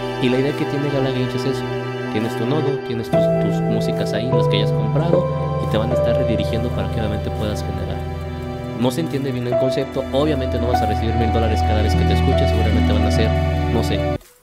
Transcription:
Already playing: string section B2 E4 G4 D5 A5, synth texture G4 G5
2.72 analog synth bass E2
3.13 tine electric piano E3 A4, felt piano E5
3.26 string section G5
4.32 tine electric piano D3 B5, felt piano B4
4.58 string section D5
5.13 felt piano C5
5.91 felt piano D5
9.13 analog synth bass E2
9.42 string section D4
9.52 felt piano E5
10.64 string section F#4
10.74 felt piano F#5
11.94 tine electric piano E3
12.32 felt piano E5
12.73 tine electric piano B3
13.14 tine electric piano D3
13.94 felt piano D5

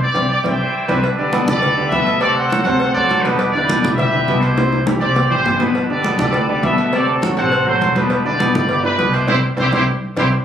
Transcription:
Already playing: trumpet section E4
0.02 trumpet section G4 D5
0.14 upright bass C2, grand piano C4 D4 E4, cowbell, high conga
0.31 trumpet section D5
0.43 upright bass C2, grand piano C4 D4 E4, trumpet section D5 E5 G5, cowbell, high conga
0.60 trumpet section E4 G4 C5
0.87 upright bass C2, grand piano C4 D4 E4, trumpet section D4 B4, cowbell, high conga
1.04 cowbell, high conga
1.17 grand piano D3 D4 G4, trumpet section A4 B4 D5, high conga
1.33 grand piano B2 B3 B4, cowbell, high conga
1.47 upright bass D2, grand piano D3 D4 G4, trumpet section A4 B4 D5, high conga, low conga
1.62 cowbell, high conga, low conga
1.78 grand piano D3 D4 G4, high conga
1.89 upright bass D2, grand piano B2 B3, trumpet section A4 B4 E5, cowbell, high conga
1.93 grand piano B4
2.07 cowbell, high conga
2.20 grand piano C3 C4 C5, trumpet section F#4 A4 D5, cowbell, high conga
2.35 trumpet section A4 C5 F#5, high conga
2.50 grand piano F#3 F#4 A4, cowbell, high conga
2.64 upright bass D2, grand piano C3 C4 C5, trumpet section A4 C5 F#5, cowbell, high conga
2.80 cowbell, high conga
2.94 upright bass D2, grand piano F#3 F#4 A4, trumpet section F#4 A4 D5, high conga
3.09 upright bass E2, cowbell, high conga
3.22 grand piano B2 B3 B4, trumpet section D4 G4 B4, cowbell, high conga
3.39 cowbell, high conga
3.52 grand piano D3 D4 E4, trumpet section G4 B4 D5, high conga
3.69 grand piano B2 B3 B4, cowbell, high conga
3.81 upright bass B1, grand piano D3 D4 E4, trumpet section D5, high conga, low conga
3.96 trumpet section G4 B4 E5, cowbell, high conga, low conga
4.13 grand piano D3 D4 E4, high conga
4.28 upright bass C2, grand piano B2 B3 B4, cowbell, high conga
4.41 trumpet section E4 G4 C5, cowbell, high conga
4.57 grand piano C3 C4 C5, cowbell, high bongo, high conga
4.72 high bongo, high conga
4.86 grand piano E3 E4 G4, cowbell, high bongo, high conga
4.99 upright bass C2, grand piano C3 C4 C5, trumpet section G4 D5, cowbell, high conga
5.16 cowbell, low bongo, high conga
5.31 upright bass A1, grand piano E3 E4 G4, trumpet section E4 G4 C5, high conga
5.45 upright bass G1, cowbell, low bongo, high conga
5.59 grand piano B2 B3 B4, trumpet section D4 B4, cowbell, low bongo, high conga
5.75 cowbell, high conga
5.89 grand piano D3 D4 G4, trumpet section A4 B4 D5, high conga
6.04 grand piano B2 B3 B4, cowbell, high conga
6.18 upright bass D2, grand piano D3 D4 G4, trumpet section A4 B4 D5, high conga, low conga
6.33 cowbell, high conga, low conga
6.48 grand piano D3 D4 G4, trumpet section D5, high conga
6.63 upright bass D2, grand piano B2 B3 B4, trumpet section A4 B4 E5, cowbell, high conga
6.78 cowbell, high conga
6.93 grand piano C3 C4 C5, trumpet section F#4 A4 D5, cowbell, high conga
7.08 high conga
7.22 grand piano F#3 F#4 A4, cowbell, high conga
7.37 upright bass A1, grand piano C3 C4 C5, trumpet section A4 C5 F#5, cowbell, high conga
7.52 cowbell, high conga
7.67 grand piano F#3 F#4 A4, trumpet section F#4 A4 C5, high conga
7.81 upright bass E1, cowbell, high conga
7.95 grand piano B2 B3 B4, trumpet section D4 G4 B4, cowbell, high conga
8.10 cowbell, high conga
8.25 grand piano D3 D4 E4, trumpet section G4 B4 D5, high conga
8.40 grand piano B2 B3 B4, cowbell, high conga
8.54 upright bass G1, grand piano D3 D4 E4, trumpet section D5, high conga, low conga
8.69 trumpet section G4 B4 D5, cowbell, high conga
8.83 grand piano D3 D4 E4, trumpet section D4 G4 B4, high conga
8.98 upright bass C2, grand piano B2 B3 B4, cowbell, high conga
9.14 trumpet section E4 G4 C5, cowbell, high conga
9.27 upright bass C2, grand piano C4 D4 E4, trumpet section E4 G4 C5, cowbell, high conga
9.57 upright bass C2, grand piano C4 D4 E4, trumpet section E4 G4 C5, cowbell, high conga
9.72 upright bass C2, grand piano C4 D4 E4, trumpet section E4 G4 C5, cowbell, high conga
10.16 upright bass C2, grand piano C4 D4 E4, trumpet section E4 G4 C5, cowbell, high conga

